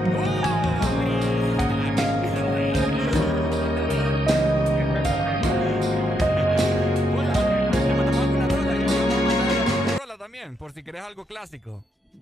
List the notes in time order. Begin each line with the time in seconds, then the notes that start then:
Already playing: G#1 G#2 D#3 F#3 A#3 D#4 F#4 C5 F#5
0.05 high tom
0.25 mid tom
0.43 A1 G#5, mid tom, tambourine
0.64 floor tom
0.81 A#1 A#2 C#3 A#3 C4 G#4, kick, closed hi-hat, tambourine
0.85 C#4 C5
1.21 closed hi-hat, tambourine
1.59 G#1 F#5, kick, closed hi-hat
1.96 A#3 C#4 G#4 D#5 F5, snare, closed hi-hat, tambourine
2.36 C#5, closed hi-hat
2.75 D2 C5, kick, closed hi-hat, tambourine
3.07 A#4 B4
3.12 D#2 D#3 E3 C#4 D#4 E4 G4 C#5 D#5, kick, closed hi-hat, tambourine
3.19 G3
3.52 closed hi-hat, tambourine
3.89 C#2 A#4, closed hi-hat
4.27 E3 D#4 E4 D#5, snare, closed hi-hat, tambourine
4.31 G3 A#4
4.66 closed hi-hat
5.05 G1 F5, kick, closed hi-hat, tambourine
5.41 G#1 G#2 F#3 A#3 C4 F4 F#4 G#4, kick, closed hi-hat, tambourine
5.45 A#3 A#4
5.51 C5
5.82 closed hi-hat, tambourine
6.20 F#1 D#5, kick, closed hi-hat
6.57 A#3 F4 F#4, snare, closed hi-hat, tambourine
6.61 G#4
6.96 closed hi-hat
7.34 C2 D#5, kick, closed hi-hat, tambourine
7.70 C#2 A#3 C#4 F4 G#4 C#5, kick, closed hi-hat
7.74 G#4 C#5, tambourine
8.12 closed hi-hat, tambourine
8.50 C2, kick, closed hi-hat
8.86 A#3 F4 G#4, snare, tambourine
8.90 F4 A#4 C#5
9.09 snare
9.29 snare
9.48 snare
9.66 G1, snare, tambourine
9.87 snare